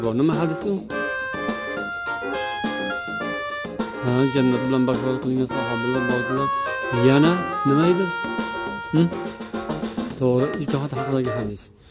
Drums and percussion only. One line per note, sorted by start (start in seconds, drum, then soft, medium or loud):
0.03 kick medium
0.03 closed hi-hat medium
0.19 closed hi-hat soft
0.32 snare loud
0.61 kick medium
0.61 open hi-hat medium
0.76 closed hi-hat soft
0.90 kick loud
0.90 closed hi-hat medium
1.06 closed hi-hat soft
1.19 closed hi-hat medium
1.34 kick medium
1.34 closed hi-hat medium
1.48 snare loud
1.63 closed hi-hat soft
1.76 kick medium
1.76 snare soft
1.76 closed hi-hat medium
1.92 closed hi-hat medium
2.06 closed hi-hat medium
2.35 kick medium
2.35 closed hi-hat medium
2.50 closed hi-hat soft
2.64 snare loud
2.92 open hi-hat medium
3.07 closed hi-hat medium
3.22 closed hi-hat medium
3.36 closed hi-hat soft
3.49 closed hi-hat medium
3.65 kick loud
3.65 closed hi-hat medium
3.79 snare loud
4.07 kick medium
4.07 closed hi-hat medium
4.23 closed hi-hat medium
4.36 kick medium
4.36 closed hi-hat medium
4.51 closed hi-hat soft
4.65 kick medium
4.65 closed hi-hat medium
4.80 closed hi-hat soft
4.93 snare loud
5.22 kick loud
5.22 open hi-hat medium
5.37 closed hi-hat soft
5.51 kick loud
5.51 closed hi-hat medium
5.79 closed hi-hat medium
5.95 kick loud
5.95 closed hi-hat medium
6.09 snare loud
6.24 closed hi-hat soft
6.37 kick medium
6.37 snare soft
6.37 closed hi-hat medium
6.53 closed hi-hat medium
6.66 closed hi-hat medium
6.82 closed hi-hat soft
6.95 kick medium
6.95 closed hi-hat medium
7.10 closed hi-hat soft
7.24 snare loud
7.52 open hi-hat medium
7.67 closed hi-hat medium
7.80 closed hi-hat medium
7.96 closed hi-hat soft
8.09 closed hi-hat medium
8.24 kick loud
8.24 closed hi-hat medium
8.38 snare loud
8.66 kick medium
8.66 closed hi-hat medium
8.82 closed hi-hat medium
8.96 kick medium
8.96 snare medium
9.11 snare medium
9.24 snare medium
9.40 snare medium
9.53 snare medium
9.69 snare medium
9.82 snare loud
9.97 snare loud
10.10 kick loud
10.10 closed hi-hat medium
10.10 shaker medium
10.25 closed hi-hat medium
10.25 shaker medium
10.38 closed hi-hat medium
10.38 shaker medium
10.54 kick loud
10.54 closed hi-hat medium
10.54 shaker medium
10.67 snare loud
10.67 shaker medium
10.83 closed hi-hat medium
10.83 shaker medium
10.96 kick medium
10.96 snare soft
10.96 open hi-hat medium
11.11 closed hi-hat medium
11.11 shaker medium
11.24 kick medium
11.24 closed hi-hat medium
11.24 shaker medium
11.40 closed hi-hat medium
11.40 shaker medium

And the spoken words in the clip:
bor. Nima hadis u? Ha jannat bilan bashorat qilingan sahobalar bordilar. Yana nima edi? To'g'ri ijtihod haqidagi hadis.